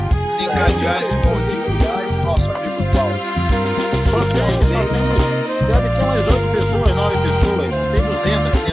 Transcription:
Already playing: F4
0.11 F1 F3 D#4 G#4 G#5, kick, closed hi-hat, tambourine, muted conga
0.25 tambourine, muted conga
0.38 open hi-hat, tambourine, high conga
0.53 F2 G#4, closed hi-hat, tambourine, high conga
0.67 F2, kick, snare, closed hi-hat, tambourine
0.96 C5, open hi-hat, tambourine
1.09 C2, closed hi-hat, low conga
1.23 A#1 G#3 A#3 G4 A#4 G5, kick, closed hi-hat, tambourine, muted conga, high conga
1.38 muted conga
1.52 open hi-hat, tambourine, high conga
1.65 G#1, closed hi-hat
1.80 A#4, kick, snare, closed hi-hat, tambourine, muted conga
1.95 high conga
2.08 F1, open hi-hat, tambourine
2.23 closed hi-hat, tambourine, low conga
2.36 G1 G3 C4 F4 D5 F5, kick, closed hi-hat, tambourine, muted conga, low conga
2.64 open hi-hat, tambourine, high conga
2.79 G1 C5, closed hi-hat, tambourine, high conga
2.93 G2, kick, snare, closed hi-hat, tambourine, muted conga
3.22 open hi-hat, tambourine
3.36 F2, closed hi-hat, low conga
3.49 G2 A#4, kick, snare, tambourine, high conga
3.64 snare, muted conga
3.77 snare, tambourine, high conga
3.92 C2, snare, tambourine
4.06 G1 A#4, kick, snare, tambourine
4.20 snare, muted conga, high conga
4.34 A#1, snare, tambourine
4.48 G4, snare, tambourine, low conga
4.61 C2 C3 A#3 C4 D#4 F4 A#4 D#5, kick, closed hi-hat, tambourine
4.76 tambourine
4.89 C2, open hi-hat, tambourine, high conga
5.04 closed hi-hat, tambourine, high conga
5.18 C3, kick, snare, closed hi-hat, tambourine
5.47 C5, open hi-hat, tambourine
5.60 C2, closed hi-hat, low conga
5.73 A#1 G#3 A#3 F4 D5 F5, kick, closed hi-hat, tambourine, muted conga, high conga
5.88 muted conga
6.02 G#1, open hi-hat, tambourine, high conga
6.15 closed hi-hat, tambourine
6.30 G1 A#4, kick, snare, closed hi-hat, tambourine, muted conga
6.45 muted conga
6.58 G1, open hi-hat, tambourine
6.71 G4, closed hi-hat, tambourine, low conga
6.85 F1 F3 G#3 D#4 G4 A#4 G5, kick, closed hi-hat, tambourine
6.99 tambourine, muted conga
7.13 F1, open hi-hat, tambourine, high conga
7.27 closed hi-hat, tambourine, high conga
7.41 F2, kick, snare, closed hi-hat, tambourine, muted conga
7.55 muted conga
7.69 D2 D3 C4 F4 C5 F5, open hi-hat, tambourine
7.84 closed hi-hat, low conga
7.97 D5, kick, closed hi-hat, tambourine, muted conga, high conga
8.25 D2, open hi-hat, tambourine, high conga
8.39 closed hi-hat, tambourine
8.53 A4, kick, snare, closed hi-hat, tambourine, muted conga

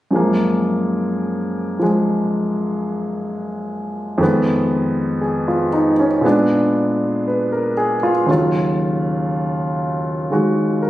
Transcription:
0.11 F#2 F3 G#3
0.16 A#3
1.79 F3 G#3
4.18 F2 D#3 G#3
4.23 B3
5.21 G#4
5.48 F4
5.73 D#4
6.00 C#4
6.21 A#2 G#3 B3
6.26 D4
7.27 B4
7.52 A#4
7.77 G#4
8.03 F4
8.26 D#2 C#3 F#3
8.31 F4
10.30 D#3 G#3 F#4
10.82 A#4

